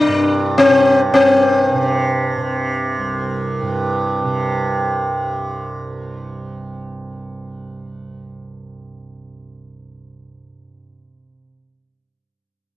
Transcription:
Already playing: C2 C3 D4
0.08 G2
0.58 C4
0.69 C3
1.11 G2 C4
1.74 C3
2.38 C3
2.98 C2
3.62 G2
4.24 C3

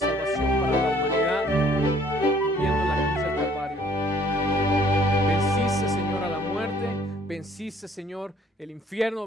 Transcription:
0.00 D4 G4 D5
0.36 C2 C3 G5
0.73 E4 G4 A4 C5 F#5
1.10 E4 G4 C5 E5
1.47 D2 D3 G4 D5
1.83 D4 G4 A4 B4
2.03 F#5
2.22 D4 G4 B4 G5
2.40 B5
2.58 D2 D3 F#4 A5
2.96 D4 F#4 C5
3.16 E5
3.37 D4 F#4 A4 C5 F#5
3.77 G1 G2 D4 G4 B4 G5

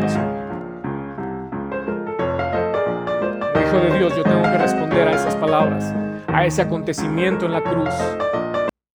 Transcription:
Already playing: G#1 G#2 F#3 G#3 D#4 F#4 G#4 C5
0.02 D#5
0.15 C#2 C#3 G#4 C#5 F5
0.50 A#1 A#2
0.84 C#2 C#3
1.18 C2 C3
1.52 C#2 C#3
1.72 C5
1.87 F3 G#3 F4 A#4
2.06 A4
2.19 F1 F2 C#5
2.39 F5
2.53 F3 A3 F4 A4 C5 D#5
2.74 G#4 A#4 D5
2.86 A#1 A#2
3.07 D5
3.21 G#3 A#3 F4 C5
3.41 D5
3.55 D#2 D#3 G4 A#4 D#5
3.76 C#5
3.91 G3 A#3 C#4 C5
4.10 C#5
4.25 G#1 G#2 G#4 C5 D#5
4.44 F5
4.60 F#3 G#3 C4 C5 D#5 F#5
4.77 D#5
4.91 C#2 C#3 F4 G#4 C#5
5.13 F5
5.27 F3 G#3 C#4 D#5
5.47 C#5
5.60 G#1 G#2 D#4 G#4 C5
5.94 D#3 G#3 D#4
6.28 D#2 D#3
6.63 D#3 G#3 D#4
6.98 C#2 C#3
7.18 C5
7.31 F3 G#3 C#4 A#4
7.52 A4
7.65 F1 F2 C#5
7.86 F5
7.99 F3 A3 D#4 A4 C5 D#5
8.20 D5
8.33 A#1 A#2 D#5
8.54 D5

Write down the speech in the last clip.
pasó. Como hijo de Dios yo tengo que responder a esas palabras, a ese acontecimiento en la cruz.